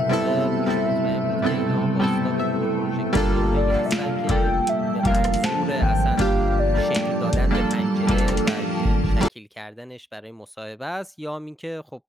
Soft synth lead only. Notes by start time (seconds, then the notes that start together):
Already playing: E5
3.56 D5
3.86 E5
3.93 F5
4.31 G5
4.69 E5
4.99 G5
5.06 F5
5.45 A5
5.83 G5
6.21 F5
6.59 D5